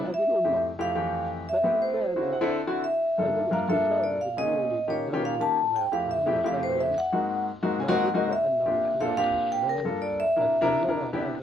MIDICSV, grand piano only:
0, 0, Header, 1, 2, 480
1, 0, Start_track
1, 0, Key_signature, -1, "major"
1, 0, Tempo, 342270
1, 140, Time_signature, 4, 2, 24, 8
1, 15999, End_track
2, 0, Start_track
2, 0, Title_t, "Grand piano"
2, 0, Program_c, 0, 0
2, 624, Note_on_c, 0, 41, 65
2, 625, Note_on_c, 0, 57, 60
2, 625, Note_on_c, 0, 67, 71
2, 626, Note_on_c, 0, 64, 55
2, 630, Note_on_c, 0, 60, 65
2, 958, Note_off_c, 0, 41, 0
2, 959, Note_off_c, 0, 57, 0
2, 959, Note_off_c, 0, 67, 0
2, 960, Note_off_c, 0, 64, 0
2, 961, Note_off_c, 0, 60, 0
2, 1104, Note_on_c, 0, 60, 69
2, 1106, Note_on_c, 0, 41, 77
2, 1106, Note_on_c, 0, 57, 68
2, 1106, Note_on_c, 0, 64, 77
2, 1108, Note_on_c, 0, 67, 87
2, 1270, Note_off_c, 0, 60, 0
2, 1271, Note_off_c, 0, 57, 0
2, 1272, Note_off_c, 0, 41, 0
2, 1272, Note_off_c, 0, 64, 0
2, 1272, Note_off_c, 0, 67, 0
2, 1336, Note_on_c, 0, 41, 80
2, 1338, Note_on_c, 0, 67, 86
2, 1339, Note_on_c, 0, 57, 66
2, 1340, Note_on_c, 0, 60, 70
2, 1341, Note_on_c, 0, 52, 73
2, 2010, Note_off_c, 0, 41, 0
2, 2011, Note_off_c, 0, 67, 0
2, 2012, Note_off_c, 0, 57, 0
2, 2012, Note_off_c, 0, 60, 0
2, 2013, Note_off_c, 0, 52, 0
2, 2296, Note_on_c, 0, 45, 73
2, 2300, Note_on_c, 0, 67, 71
2, 2302, Note_on_c, 0, 59, 68
2, 2302, Note_on_c, 0, 60, 64
2, 2802, Note_off_c, 0, 45, 0
2, 2804, Note_off_c, 0, 67, 0
2, 2805, Note_off_c, 0, 59, 0
2, 2805, Note_off_c, 0, 60, 0
2, 3028, Note_on_c, 0, 60, 70
2, 3029, Note_on_c, 0, 64, 62
2, 3030, Note_on_c, 0, 50, 70
2, 3031, Note_on_c, 0, 66, 73
2, 3261, Note_on_c, 0, 78, 73
2, 3276, Note_off_c, 0, 60, 0
2, 3276, Note_off_c, 0, 64, 0
2, 3277, Note_off_c, 0, 50, 0
2, 3278, Note_off_c, 0, 66, 0
2, 3377, Note_on_c, 0, 60, 94
2, 3379, Note_on_c, 0, 50, 100
2, 3381, Note_on_c, 0, 64, 101
2, 3384, Note_on_c, 0, 69, 100
2, 3484, Note_off_c, 0, 78, 0
2, 3503, Note_on_c, 0, 74, 77
2, 3630, Note_off_c, 0, 60, 0
2, 3631, Note_off_c, 0, 50, 0
2, 3633, Note_off_c, 0, 64, 0
2, 3634, Note_off_c, 0, 69, 0
2, 3745, Note_on_c, 0, 50, 81
2, 3746, Note_on_c, 0, 64, 75
2, 3749, Note_on_c, 0, 60, 74
2, 3750, Note_on_c, 0, 66, 91
2, 3947, Note_off_c, 0, 74, 0
2, 3982, Note_off_c, 0, 50, 0
2, 3983, Note_off_c, 0, 64, 0
2, 3984, Note_off_c, 0, 60, 0
2, 3985, Note_off_c, 0, 66, 0
2, 4460, Note_on_c, 0, 43, 70
2, 4464, Note_on_c, 0, 58, 60
2, 4467, Note_on_c, 0, 62, 64
2, 4468, Note_on_c, 0, 69, 77
2, 4470, Note_on_c, 0, 65, 61
2, 4796, Note_off_c, 0, 43, 0
2, 4797, Note_off_c, 0, 58, 0
2, 4799, Note_off_c, 0, 62, 0
2, 4800, Note_off_c, 0, 65, 0
2, 4800, Note_off_c, 0, 69, 0
2, 4923, Note_on_c, 0, 62, 67
2, 4924, Note_on_c, 0, 43, 80
2, 4926, Note_on_c, 0, 58, 71
2, 4929, Note_on_c, 0, 65, 68
2, 4936, Note_on_c, 0, 70, 87
2, 5099, Note_off_c, 0, 62, 0
2, 5100, Note_off_c, 0, 43, 0
2, 5100, Note_off_c, 0, 58, 0
2, 5102, Note_off_c, 0, 65, 0
2, 5106, Note_off_c, 0, 70, 0
2, 5164, Note_on_c, 0, 43, 73
2, 5171, Note_on_c, 0, 58, 69
2, 5171, Note_on_c, 0, 65, 69
2, 5175, Note_on_c, 0, 62, 73
2, 5178, Note_on_c, 0, 69, 86
2, 5843, Note_off_c, 0, 43, 0
2, 5847, Note_off_c, 0, 58, 0
2, 5847, Note_off_c, 0, 65, 0
2, 5849, Note_off_c, 0, 62, 0
2, 5850, Note_off_c, 0, 69, 0
2, 6128, Note_on_c, 0, 46, 73
2, 6135, Note_on_c, 0, 60, 58
2, 6137, Note_on_c, 0, 61, 69
2, 6139, Note_on_c, 0, 68, 74
2, 6637, Note_off_c, 0, 46, 0
2, 6641, Note_off_c, 0, 60, 0
2, 6642, Note_off_c, 0, 61, 0
2, 6643, Note_off_c, 0, 68, 0
2, 6838, Note_on_c, 0, 51, 70
2, 6838, Note_on_c, 0, 65, 57
2, 6841, Note_on_c, 0, 58, 57
2, 6843, Note_on_c, 0, 67, 81
2, 6845, Note_on_c, 0, 61, 59
2, 7100, Note_off_c, 0, 51, 0
2, 7100, Note_off_c, 0, 65, 0
2, 7102, Note_off_c, 0, 58, 0
2, 7103, Note_off_c, 0, 67, 0
2, 7104, Note_off_c, 0, 61, 0
2, 7193, Note_on_c, 0, 51, 86
2, 7196, Note_on_c, 0, 61, 74
2, 7197, Note_on_c, 0, 65, 77
2, 7200, Note_on_c, 0, 58, 76
2, 7201, Note_on_c, 0, 67, 94
2, 7458, Note_off_c, 0, 51, 0
2, 7459, Note_off_c, 0, 61, 0
2, 7460, Note_off_c, 0, 65, 0
2, 7461, Note_off_c, 0, 58, 0
2, 7462, Note_off_c, 0, 67, 0
2, 7567, Note_on_c, 0, 51, 67
2, 7567, Note_on_c, 0, 58, 55
2, 7571, Note_on_c, 0, 61, 61
2, 7579, Note_on_c, 0, 65, 62
2, 7580, Note_on_c, 0, 67, 74
2, 7813, Note_off_c, 0, 51, 0
2, 7813, Note_off_c, 0, 58, 0
2, 7815, Note_off_c, 0, 61, 0
2, 7819, Note_off_c, 0, 65, 0
2, 7819, Note_off_c, 0, 67, 0
2, 8299, Note_on_c, 0, 57, 57
2, 8299, Note_on_c, 0, 60, 65
2, 8302, Note_on_c, 0, 41, 62
2, 8302, Note_on_c, 0, 64, 59
2, 8302, Note_on_c, 0, 67, 70
2, 8635, Note_off_c, 0, 57, 0
2, 8635, Note_off_c, 0, 60, 0
2, 8636, Note_off_c, 0, 41, 0
2, 8637, Note_off_c, 0, 64, 0
2, 8637, Note_off_c, 0, 67, 0
2, 8779, Note_on_c, 0, 41, 70
2, 8783, Note_on_c, 0, 57, 73
2, 8783, Note_on_c, 0, 60, 62
2, 8791, Note_on_c, 0, 64, 73
2, 8792, Note_on_c, 0, 67, 83
2, 8947, Note_off_c, 0, 41, 0
2, 8949, Note_off_c, 0, 57, 0
2, 8949, Note_off_c, 0, 60, 0
2, 8953, Note_off_c, 0, 64, 0
2, 8953, Note_off_c, 0, 67, 0
2, 9030, Note_on_c, 0, 41, 73
2, 9032, Note_on_c, 0, 57, 73
2, 9034, Note_on_c, 0, 67, 80
2, 9036, Note_on_c, 0, 64, 71
2, 9037, Note_on_c, 0, 60, 70
2, 9697, Note_off_c, 0, 41, 0
2, 9698, Note_off_c, 0, 57, 0
2, 9699, Note_off_c, 0, 67, 0
2, 9700, Note_off_c, 0, 64, 0
2, 9701, Note_off_c, 0, 60, 0
2, 9990, Note_on_c, 0, 58, 62
2, 9993, Note_on_c, 0, 44, 80
2, 9993, Note_on_c, 0, 63, 73
2, 9995, Note_on_c, 0, 60, 58
2, 9995, Note_on_c, 0, 66, 76
2, 10489, Note_off_c, 0, 58, 0
2, 10490, Note_off_c, 0, 63, 0
2, 10491, Note_off_c, 0, 44, 0
2, 10492, Note_off_c, 0, 60, 0
2, 10492, Note_off_c, 0, 66, 0
2, 10694, Note_on_c, 0, 58, 72
2, 10696, Note_on_c, 0, 63, 75
2, 10697, Note_on_c, 0, 44, 86
2, 10697, Note_on_c, 0, 66, 92
2, 10698, Note_on_c, 0, 60, 72
2, 10935, Note_on_c, 0, 80, 73
2, 10949, Note_off_c, 0, 58, 0
2, 10950, Note_off_c, 0, 44, 0
2, 10950, Note_off_c, 0, 63, 0
2, 10951, Note_off_c, 0, 60, 0
2, 10951, Note_off_c, 0, 66, 0
2, 11055, Note_on_c, 0, 58, 92
2, 11056, Note_on_c, 0, 44, 100
2, 11057, Note_on_c, 0, 60, 99
2, 11057, Note_on_c, 0, 66, 112
2, 11063, Note_on_c, 0, 63, 96
2, 11160, Note_off_c, 0, 80, 0
2, 11173, Note_on_c, 0, 78, 73
2, 11309, Note_off_c, 0, 58, 0
2, 11310, Note_off_c, 0, 44, 0
2, 11310, Note_off_c, 0, 60, 0
2, 11310, Note_off_c, 0, 66, 0
2, 11313, Note_off_c, 0, 63, 0
2, 11399, Note_off_c, 0, 78, 0
2, 11416, Note_on_c, 0, 44, 90
2, 11421, Note_on_c, 0, 58, 77
2, 11421, Note_on_c, 0, 63, 74
2, 11422, Note_on_c, 0, 75, 75
2, 11423, Note_on_c, 0, 60, 81
2, 11428, Note_on_c, 0, 66, 96
2, 11644, Note_off_c, 0, 75, 0
2, 11658, Note_off_c, 0, 44, 0
2, 11660, Note_off_c, 0, 58, 0
2, 11660, Note_off_c, 0, 63, 0
2, 11662, Note_off_c, 0, 60, 0
2, 11664, Note_off_c, 0, 66, 0
2, 12140, Note_on_c, 0, 46, 67
2, 12143, Note_on_c, 0, 60, 55
2, 12143, Note_on_c, 0, 62, 62
2, 12143, Note_on_c, 0, 67, 72
2, 12148, Note_on_c, 0, 65, 65
2, 12476, Note_off_c, 0, 46, 0
2, 12478, Note_off_c, 0, 60, 0
2, 12478, Note_off_c, 0, 62, 0
2, 12478, Note_off_c, 0, 67, 0
2, 12480, Note_off_c, 0, 65, 0
2, 12626, Note_on_c, 0, 60, 69
2, 12626, Note_on_c, 0, 62, 72
2, 12630, Note_on_c, 0, 46, 80
2, 12634, Note_on_c, 0, 69, 93
2, 12637, Note_on_c, 0, 65, 74
2, 12791, Note_off_c, 0, 60, 0
2, 12791, Note_off_c, 0, 62, 0
2, 12793, Note_off_c, 0, 46, 0
2, 12795, Note_off_c, 0, 69, 0
2, 12796, Note_off_c, 0, 65, 0
2, 12866, Note_on_c, 0, 60, 65
2, 12868, Note_on_c, 0, 46, 79
2, 12870, Note_on_c, 0, 65, 72
2, 12872, Note_on_c, 0, 62, 74
2, 12877, Note_on_c, 0, 67, 91
2, 13535, Note_off_c, 0, 60, 0
2, 13536, Note_off_c, 0, 46, 0
2, 13537, Note_off_c, 0, 65, 0
2, 13538, Note_off_c, 0, 62, 0
2, 13540, Note_off_c, 0, 67, 0
2, 13808, Note_on_c, 0, 43, 69
2, 13816, Note_on_c, 0, 58, 62
2, 13816, Note_on_c, 0, 69, 83
2, 13817, Note_on_c, 0, 65, 66
2, 14319, Note_off_c, 0, 43, 0
2, 14322, Note_off_c, 0, 69, 0
2, 14323, Note_off_c, 0, 58, 0
2, 14323, Note_off_c, 0, 65, 0
2, 14531, Note_on_c, 0, 64, 57
2, 14533, Note_on_c, 0, 62, 59
2, 14535, Note_on_c, 0, 48, 60
2, 14536, Note_on_c, 0, 70, 70
2, 14788, Note_off_c, 0, 64, 0
2, 14789, Note_off_c, 0, 62, 0
2, 14790, Note_off_c, 0, 48, 0
2, 14790, Note_off_c, 0, 70, 0
2, 14881, Note_on_c, 0, 62, 95
2, 14887, Note_on_c, 0, 48, 91
2, 14890, Note_on_c, 0, 64, 90
2, 14892, Note_on_c, 0, 70, 110
2, 15143, Note_off_c, 0, 62, 0
2, 15146, Note_off_c, 0, 48, 0
2, 15147, Note_off_c, 0, 64, 0
2, 15148, Note_off_c, 0, 70, 0
2, 15260, Note_on_c, 0, 62, 72
2, 15261, Note_on_c, 0, 48, 79
2, 15261, Note_on_c, 0, 64, 72
2, 15267, Note_on_c, 0, 70, 91
2, 15501, Note_off_c, 0, 48, 0
2, 15501, Note_off_c, 0, 62, 0
2, 15501, Note_off_c, 0, 64, 0
2, 15504, Note_off_c, 0, 70, 0
2, 15608, Note_on_c, 0, 59, 74
2, 15609, Note_on_c, 0, 62, 73
2, 15611, Note_on_c, 0, 64, 84
2, 15612, Note_on_c, 0, 48, 80
2, 15612, Note_on_c, 0, 67, 86
2, 15951, Note_off_c, 0, 59, 0
2, 15951, Note_off_c, 0, 62, 0
2, 15952, Note_off_c, 0, 48, 0
2, 15952, Note_off_c, 0, 64, 0
2, 15953, Note_off_c, 0, 67, 0
2, 15999, End_track
0, 0, End_of_file